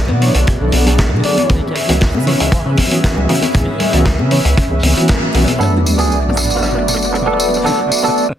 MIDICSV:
0, 0, Header, 1, 9, 480
1, 0, Start_track
1, 0, Tempo, 512821
1, 1402, Time_signature, 4, 2, 24, 8
1, 7772, End_track
2, 0, Start_track
2, 0, Title_t, "Soft synth lead"
2, 0, Program_c, 0, 80
2, 1165, Note_on_c, 0, 74, 92
2, 1453, Note_off_c, 0, 74, 0
2, 6807, Note_on_c, 0, 71, 84
2, 7287, Note_off_c, 0, 71, 0
2, 7772, End_track
3, 0, Start_track
3, 0, Title_t, "Analog synth pad"
3, 0, Program_c, 1, 89
3, 0, Note_on_c, 1, 57, 71
3, 0, Note_on_c, 1, 59, 79
3, 0, Note_on_c, 1, 66, 72
3, 0, Note_on_c, 1, 74, 87
3, 1359, Note_off_c, 1, 57, 0
3, 1359, Note_off_c, 1, 66, 0
3, 1359, Note_off_c, 1, 74, 0
3, 1360, Note_off_c, 1, 59, 0
3, 1399, Note_on_c, 1, 61, 82
3, 1400, Note_on_c, 1, 68, 72
3, 1400, Note_on_c, 1, 71, 74
3, 1400, Note_on_c, 1, 76, 87
3, 5203, Note_off_c, 1, 61, 0
3, 5203, Note_off_c, 1, 68, 0
3, 5203, Note_off_c, 1, 71, 0
3, 5203, Note_off_c, 1, 76, 0
3, 5231, Note_on_c, 1, 66, 69
3, 5233, Note_on_c, 1, 57, 69
3, 5233, Note_on_c, 1, 59, 75
3, 5233, Note_on_c, 1, 74, 81
3, 7772, Note_off_c, 1, 57, 0
3, 7772, Note_off_c, 1, 59, 0
3, 7772, Note_off_c, 1, 66, 0
3, 7772, Note_off_c, 1, 74, 0
3, 7772, End_track
4, 0, Start_track
4, 0, Title_t, "Clean electric guitar"
4, 0, Program_c, 2, 27
4, 5230, Note_on_c, 2, 59, 92
4, 5237, Note_on_c, 2, 62, 81
4, 5243, Note_on_c, 2, 69, 100
4, 5360, Note_off_c, 2, 59, 0
4, 5364, Note_off_c, 2, 62, 0
4, 5367, Note_off_c, 2, 69, 0
4, 5598, Note_on_c, 2, 59, 73
4, 5604, Note_on_c, 2, 62, 68
4, 5611, Note_on_c, 2, 68, 81
4, 5780, Note_off_c, 2, 59, 0
4, 5783, Note_off_c, 2, 62, 0
4, 5786, Note_off_c, 2, 68, 0
4, 6796, Note_on_c, 2, 59, 97
4, 6802, Note_on_c, 2, 62, 92
4, 6809, Note_on_c, 2, 69, 108
4, 6979, Note_off_c, 2, 59, 0
4, 6982, Note_off_c, 2, 62, 0
4, 6986, Note_off_c, 2, 69, 0
4, 7154, Note_on_c, 2, 59, 94
4, 7160, Note_on_c, 2, 62, 85
4, 7166, Note_on_c, 2, 69, 101
4, 7282, Note_off_c, 2, 59, 0
4, 7285, Note_off_c, 2, 62, 0
4, 7288, Note_off_c, 2, 69, 0
4, 7517, Note_on_c, 2, 59, 71
4, 7524, Note_on_c, 2, 62, 69
4, 7530, Note_on_c, 2, 69, 80
4, 7699, Note_off_c, 2, 59, 0
4, 7703, Note_off_c, 2, 62, 0
4, 7706, Note_off_c, 2, 69, 0
4, 7772, End_track
5, 0, Start_track
5, 0, Title_t, "Reed electric piano"
5, 0, Program_c, 3, 4
5, 195, Note_on_c, 3, 54, 96
5, 198, Note_on_c, 3, 59, 84
5, 199, Note_on_c, 3, 62, 86
5, 203, Note_on_c, 3, 73, 106
5, 302, Note_off_c, 3, 54, 0
5, 303, Note_off_c, 3, 59, 0
5, 304, Note_off_c, 3, 62, 0
5, 306, Note_off_c, 3, 73, 0
5, 565, Note_on_c, 3, 54, 67
5, 567, Note_on_c, 3, 59, 63
5, 571, Note_on_c, 3, 62, 63
5, 573, Note_on_c, 3, 69, 75
5, 776, Note_off_c, 3, 54, 0
5, 777, Note_off_c, 3, 59, 0
5, 779, Note_off_c, 3, 62, 0
5, 780, Note_off_c, 3, 69, 0
5, 803, Note_on_c, 3, 54, 83
5, 805, Note_on_c, 3, 59, 78
5, 810, Note_on_c, 3, 62, 77
5, 812, Note_on_c, 3, 68, 94
5, 1133, Note_off_c, 3, 54, 0
5, 1133, Note_off_c, 3, 59, 0
5, 1136, Note_off_c, 3, 62, 0
5, 1137, Note_off_c, 3, 68, 0
5, 1160, Note_on_c, 3, 54, 78
5, 1164, Note_on_c, 3, 59, 70
5, 1167, Note_on_c, 3, 62, 72
5, 1171, Note_on_c, 3, 68, 87
5, 1264, Note_off_c, 3, 54, 0
5, 1266, Note_off_c, 3, 59, 0
5, 1268, Note_off_c, 3, 62, 0
5, 1270, Note_off_c, 3, 68, 0
5, 1402, Note_on_c, 3, 52, 88
5, 1402, Note_on_c, 3, 59, 79
5, 1406, Note_on_c, 3, 61, 79
5, 1408, Note_on_c, 3, 68, 94
5, 1564, Note_off_c, 3, 52, 0
5, 1565, Note_off_c, 3, 59, 0
5, 1566, Note_off_c, 3, 61, 0
5, 1568, Note_off_c, 3, 68, 0
5, 1767, Note_on_c, 3, 52, 92
5, 1767, Note_on_c, 3, 59, 84
5, 1770, Note_on_c, 3, 61, 85
5, 1773, Note_on_c, 3, 66, 100
5, 1923, Note_off_c, 3, 52, 0
5, 1923, Note_off_c, 3, 59, 0
5, 1925, Note_off_c, 3, 61, 0
5, 1926, Note_off_c, 3, 66, 0
5, 2117, Note_on_c, 3, 52, 100
5, 2122, Note_on_c, 3, 59, 90
5, 2123, Note_on_c, 3, 61, 90
5, 2128, Note_on_c, 3, 73, 109
5, 2223, Note_off_c, 3, 52, 0
5, 2225, Note_off_c, 3, 59, 0
5, 2226, Note_off_c, 3, 61, 0
5, 2228, Note_off_c, 3, 73, 0
5, 2478, Note_on_c, 3, 52, 69
5, 2481, Note_on_c, 3, 59, 62
5, 2483, Note_on_c, 3, 61, 62
5, 2489, Note_on_c, 3, 68, 78
5, 2692, Note_off_c, 3, 52, 0
5, 2694, Note_off_c, 3, 59, 0
5, 2695, Note_off_c, 3, 61, 0
5, 2698, Note_off_c, 3, 68, 0
5, 2718, Note_on_c, 3, 52, 84
5, 2722, Note_on_c, 3, 59, 80
5, 2727, Note_on_c, 3, 61, 78
5, 2729, Note_on_c, 3, 66, 94
5, 3050, Note_off_c, 3, 52, 0
5, 3052, Note_off_c, 3, 59, 0
5, 3054, Note_off_c, 3, 61, 0
5, 3056, Note_off_c, 3, 66, 0
5, 3075, Note_on_c, 3, 52, 77
5, 3079, Note_on_c, 3, 59, 73
5, 3080, Note_on_c, 3, 61, 74
5, 3085, Note_on_c, 3, 66, 89
5, 3182, Note_off_c, 3, 52, 0
5, 3184, Note_off_c, 3, 59, 0
5, 3184, Note_off_c, 3, 61, 0
5, 3187, Note_off_c, 3, 66, 0
5, 3313, Note_on_c, 3, 52, 90
5, 3318, Note_on_c, 3, 59, 83
5, 3320, Note_on_c, 3, 61, 82
5, 3324, Note_on_c, 3, 68, 102
5, 3480, Note_off_c, 3, 52, 0
5, 3482, Note_off_c, 3, 59, 0
5, 3484, Note_off_c, 3, 61, 0
5, 3485, Note_off_c, 3, 68, 0
5, 3681, Note_on_c, 3, 52, 91
5, 3681, Note_on_c, 3, 59, 85
5, 3686, Note_on_c, 3, 61, 82
5, 3688, Note_on_c, 3, 66, 101
5, 3840, Note_off_c, 3, 52, 0
5, 3840, Note_off_c, 3, 59, 0
5, 3843, Note_off_c, 3, 61, 0
5, 3844, Note_off_c, 3, 66, 0
5, 4033, Note_on_c, 3, 52, 98
5, 4036, Note_on_c, 3, 59, 90
5, 4040, Note_on_c, 3, 61, 89
5, 4042, Note_on_c, 3, 73, 107
5, 4141, Note_off_c, 3, 52, 0
5, 4143, Note_off_c, 3, 59, 0
5, 4144, Note_off_c, 3, 61, 0
5, 4145, Note_off_c, 3, 73, 0
5, 4398, Note_on_c, 3, 52, 72
5, 4400, Note_on_c, 3, 59, 65
5, 4407, Note_on_c, 3, 61, 65
5, 4409, Note_on_c, 3, 68, 74
5, 4612, Note_off_c, 3, 52, 0
5, 4613, Note_off_c, 3, 59, 0
5, 4617, Note_off_c, 3, 61, 0
5, 4618, Note_off_c, 3, 68, 0
5, 4643, Note_on_c, 3, 52, 88
5, 4648, Note_on_c, 3, 59, 77
5, 4651, Note_on_c, 3, 61, 81
5, 4654, Note_on_c, 3, 66, 95
5, 4972, Note_off_c, 3, 52, 0
5, 4975, Note_off_c, 3, 59, 0
5, 4977, Note_off_c, 3, 61, 0
5, 4978, Note_off_c, 3, 66, 0
5, 5000, Note_on_c, 3, 52, 83
5, 5003, Note_on_c, 3, 59, 73
5, 5008, Note_on_c, 3, 61, 73
5, 5009, Note_on_c, 3, 66, 85
5, 5104, Note_off_c, 3, 52, 0
5, 5106, Note_off_c, 3, 59, 0
5, 5108, Note_off_c, 3, 61, 0
5, 5109, Note_off_c, 3, 66, 0
5, 5234, Note_on_c, 3, 54, 62
5, 5242, Note_on_c, 3, 59, 59
5, 5246, Note_on_c, 3, 62, 59
5, 5252, Note_on_c, 3, 57, 70
5, 7772, Note_off_c, 3, 54, 0
5, 7772, Note_off_c, 3, 57, 0
5, 7772, Note_off_c, 3, 59, 0
5, 7772, Note_off_c, 3, 62, 0
5, 7772, End_track
6, 0, Start_track
6, 0, Title_t, "Analog synth bass"
6, 0, Program_c, 4, 38
6, 0, Note_on_c, 4, 35, 88
6, 87, Note_on_c, 4, 47, 83
6, 101, Note_off_c, 4, 35, 0
6, 284, Note_off_c, 4, 47, 0
6, 325, Note_on_c, 4, 35, 99
6, 422, Note_off_c, 4, 35, 0
6, 448, Note_on_c, 4, 47, 80
6, 548, Note_off_c, 4, 47, 0
6, 570, Note_on_c, 4, 35, 80
6, 664, Note_off_c, 4, 35, 0
6, 681, Note_on_c, 4, 35, 87
6, 1047, Note_on_c, 4, 47, 102
6, 1061, Note_off_c, 4, 35, 0
6, 1143, Note_off_c, 4, 47, 0
6, 1402, Note_on_c, 4, 37, 95
6, 1505, Note_off_c, 4, 37, 0
6, 1769, Note_on_c, 4, 37, 92
6, 2007, Note_on_c, 4, 49, 87
6, 2021, Note_off_c, 4, 37, 0
6, 2204, Note_off_c, 4, 49, 0
6, 2248, Note_on_c, 4, 37, 96
6, 2343, Note_off_c, 4, 37, 0
6, 2359, Note_on_c, 4, 49, 43
6, 2460, Note_off_c, 4, 49, 0
6, 2487, Note_on_c, 4, 49, 78
6, 2583, Note_off_c, 4, 49, 0
6, 2963, Note_on_c, 4, 37, 96
6, 3061, Note_off_c, 4, 37, 0
6, 3079, Note_on_c, 4, 49, 88
6, 3184, Note_off_c, 4, 49, 0
6, 3321, Note_on_c, 4, 37, 98
6, 3425, Note_off_c, 4, 37, 0
6, 3681, Note_on_c, 4, 37, 91
6, 3921, Note_on_c, 4, 49, 86
6, 3935, Note_off_c, 4, 37, 0
6, 4121, Note_off_c, 4, 49, 0
6, 4163, Note_on_c, 4, 37, 99
6, 4261, Note_off_c, 4, 37, 0
6, 4284, Note_on_c, 4, 49, 82
6, 4386, Note_off_c, 4, 49, 0
6, 4403, Note_on_c, 4, 37, 83
6, 4500, Note_off_c, 4, 37, 0
6, 4521, Note_on_c, 4, 37, 83
6, 4624, Note_off_c, 4, 37, 0
6, 5003, Note_on_c, 4, 35, 97
6, 5106, Note_off_c, 4, 35, 0
6, 5125, Note_on_c, 4, 35, 80
6, 5221, Note_off_c, 4, 35, 0
6, 7772, End_track
7, 0, Start_track
7, 0, Title_t, "Sub drop"
7, 0, Program_c, 5, 103
7, 5238, Note_on_c, 5, 60, 63
7, 7160, Note_off_c, 5, 60, 0
7, 7772, End_track
8, 0, Start_track
8, 0, Title_t, "Muted clean electric guitar strokes"
8, 5474, Note_on_c, 9, 29, 28
8, 5568, Note_off_c, 9, 29, 0
8, 5952, Note_on_c, 9, 29, 75
8, 6046, Note_off_c, 9, 29, 0
8, 6076, Note_on_c, 9, 29, 27
8, 6169, Note_off_c, 9, 29, 0
8, 6191, Note_on_c, 9, 29, 27
8, 6284, Note_off_c, 9, 29, 0
8, 6433, Note_on_c, 9, 29, 29
8, 6527, Note_off_c, 9, 29, 0
8, 6670, Note_on_c, 9, 29, 74
8, 6764, Note_off_c, 9, 29, 0
8, 7395, Note_on_c, 9, 29, 30
8, 7488, Note_off_c, 9, 29, 0
8, 7772, End_track
9, 0, Start_track
9, 0, Title_t, "Drums"
9, 78, Note_on_c, 9, 63, 89
9, 172, Note_off_c, 9, 63, 0
9, 202, Note_on_c, 9, 46, 90
9, 296, Note_off_c, 9, 46, 0
9, 322, Note_on_c, 9, 42, 73
9, 415, Note_off_c, 9, 42, 0
9, 440, Note_on_c, 9, 42, 64
9, 448, Note_on_c, 9, 36, 111
9, 533, Note_off_c, 9, 42, 0
9, 541, Note_off_c, 9, 36, 0
9, 675, Note_on_c, 9, 46, 102
9, 680, Note_on_c, 9, 63, 58
9, 768, Note_off_c, 9, 46, 0
9, 774, Note_off_c, 9, 63, 0
9, 810, Note_on_c, 9, 42, 76
9, 903, Note_off_c, 9, 42, 0
9, 919, Note_on_c, 9, 42, 64
9, 923, Note_on_c, 9, 38, 107
9, 926, Note_on_c, 9, 36, 100
9, 1013, Note_off_c, 9, 42, 0
9, 1017, Note_off_c, 9, 38, 0
9, 1019, Note_off_c, 9, 36, 0
9, 1155, Note_on_c, 9, 46, 88
9, 1249, Note_off_c, 9, 46, 0
9, 1287, Note_on_c, 9, 42, 69
9, 1288, Note_on_c, 9, 63, 80
9, 1380, Note_off_c, 9, 42, 0
9, 1382, Note_off_c, 9, 63, 0
9, 1397, Note_on_c, 9, 42, 70
9, 1402, Note_on_c, 9, 36, 116
9, 1491, Note_off_c, 9, 42, 0
9, 1496, Note_off_c, 9, 36, 0
9, 1641, Note_on_c, 9, 46, 92
9, 1734, Note_off_c, 9, 46, 0
9, 1767, Note_on_c, 9, 42, 76
9, 1860, Note_off_c, 9, 42, 0
9, 1879, Note_on_c, 9, 42, 61
9, 1883, Note_on_c, 9, 38, 111
9, 1889, Note_on_c, 9, 36, 110
9, 1972, Note_off_c, 9, 42, 0
9, 1977, Note_off_c, 9, 38, 0
9, 1982, Note_off_c, 9, 36, 0
9, 2009, Note_on_c, 9, 63, 89
9, 2103, Note_off_c, 9, 63, 0
9, 2123, Note_on_c, 9, 46, 85
9, 2217, Note_off_c, 9, 46, 0
9, 2247, Note_on_c, 9, 42, 78
9, 2341, Note_off_c, 9, 42, 0
9, 2359, Note_on_c, 9, 36, 116
9, 2359, Note_on_c, 9, 42, 67
9, 2453, Note_off_c, 9, 36, 0
9, 2453, Note_off_c, 9, 42, 0
9, 2595, Note_on_c, 9, 46, 106
9, 2602, Note_on_c, 9, 36, 55
9, 2609, Note_on_c, 9, 63, 62
9, 2689, Note_off_c, 9, 46, 0
9, 2696, Note_off_c, 9, 36, 0
9, 2703, Note_off_c, 9, 63, 0
9, 2725, Note_on_c, 9, 42, 82
9, 2818, Note_off_c, 9, 42, 0
9, 2844, Note_on_c, 9, 42, 67
9, 2845, Note_on_c, 9, 36, 117
9, 2845, Note_on_c, 9, 38, 113
9, 2938, Note_off_c, 9, 42, 0
9, 2939, Note_off_c, 9, 36, 0
9, 2939, Note_off_c, 9, 38, 0
9, 2973, Note_on_c, 9, 64, 86
9, 3067, Note_off_c, 9, 64, 0
9, 3079, Note_on_c, 9, 46, 90
9, 3173, Note_off_c, 9, 46, 0
9, 3203, Note_on_c, 9, 42, 77
9, 3206, Note_on_c, 9, 63, 84
9, 3297, Note_off_c, 9, 42, 0
9, 3300, Note_off_c, 9, 63, 0
9, 3318, Note_on_c, 9, 42, 65
9, 3320, Note_on_c, 9, 36, 110
9, 3412, Note_off_c, 9, 42, 0
9, 3413, Note_off_c, 9, 36, 0
9, 3554, Note_on_c, 9, 46, 92
9, 3560, Note_on_c, 9, 64, 78
9, 3648, Note_off_c, 9, 46, 0
9, 3653, Note_off_c, 9, 64, 0
9, 3677, Note_on_c, 9, 42, 80
9, 3771, Note_off_c, 9, 42, 0
9, 3793, Note_on_c, 9, 38, 108
9, 3794, Note_on_c, 9, 42, 70
9, 3797, Note_on_c, 9, 36, 110
9, 3887, Note_off_c, 9, 38, 0
9, 3887, Note_off_c, 9, 42, 0
9, 3890, Note_off_c, 9, 36, 0
9, 3925, Note_on_c, 9, 63, 79
9, 4018, Note_off_c, 9, 63, 0
9, 4033, Note_on_c, 9, 46, 94
9, 4126, Note_off_c, 9, 46, 0
9, 4165, Note_on_c, 9, 42, 74
9, 4259, Note_off_c, 9, 42, 0
9, 4282, Note_on_c, 9, 36, 116
9, 4285, Note_on_c, 9, 42, 60
9, 4376, Note_off_c, 9, 36, 0
9, 4379, Note_off_c, 9, 42, 0
9, 4521, Note_on_c, 9, 46, 110
9, 4527, Note_on_c, 9, 63, 64
9, 4615, Note_off_c, 9, 46, 0
9, 4621, Note_off_c, 9, 63, 0
9, 4654, Note_on_c, 9, 42, 72
9, 4747, Note_off_c, 9, 42, 0
9, 4753, Note_on_c, 9, 42, 66
9, 4765, Note_on_c, 9, 38, 110
9, 4768, Note_on_c, 9, 36, 119
9, 4846, Note_off_c, 9, 42, 0
9, 4858, Note_off_c, 9, 38, 0
9, 4861, Note_off_c, 9, 36, 0
9, 5002, Note_on_c, 9, 46, 95
9, 5096, Note_off_c, 9, 46, 0
9, 5123, Note_on_c, 9, 63, 80
9, 5126, Note_on_c, 9, 42, 70
9, 5217, Note_off_c, 9, 63, 0
9, 5219, Note_off_c, 9, 42, 0
9, 5248, Note_on_c, 9, 54, 31
9, 5342, Note_off_c, 9, 54, 0
9, 5488, Note_on_c, 9, 54, 71
9, 5582, Note_off_c, 9, 54, 0
9, 5602, Note_on_c, 9, 54, 36
9, 5695, Note_off_c, 9, 54, 0
9, 5726, Note_on_c, 9, 54, 29
9, 5820, Note_off_c, 9, 54, 0
9, 5963, Note_on_c, 9, 54, 65
9, 6056, Note_off_c, 9, 54, 0
9, 6087, Note_on_c, 9, 54, 39
9, 6181, Note_off_c, 9, 54, 0
9, 6200, Note_on_c, 9, 37, 50
9, 6202, Note_on_c, 9, 54, 29
9, 6294, Note_off_c, 9, 37, 0
9, 6295, Note_off_c, 9, 54, 0
9, 6441, Note_on_c, 9, 54, 72
9, 6535, Note_off_c, 9, 54, 0
9, 6574, Note_on_c, 9, 54, 39
9, 6668, Note_off_c, 9, 54, 0
9, 6691, Note_on_c, 9, 54, 29
9, 6785, Note_off_c, 9, 54, 0
9, 6923, Note_on_c, 9, 54, 69
9, 7017, Note_off_c, 9, 54, 0
9, 7057, Note_on_c, 9, 54, 38
9, 7151, Note_off_c, 9, 54, 0
9, 7172, Note_on_c, 9, 54, 28
9, 7265, Note_off_c, 9, 54, 0
9, 7410, Note_on_c, 9, 54, 66
9, 7503, Note_off_c, 9, 54, 0
9, 7531, Note_on_c, 9, 54, 34
9, 7625, Note_off_c, 9, 54, 0
9, 7654, Note_on_c, 9, 54, 27
9, 7747, Note_off_c, 9, 54, 0
9, 7772, End_track
0, 0, End_of_file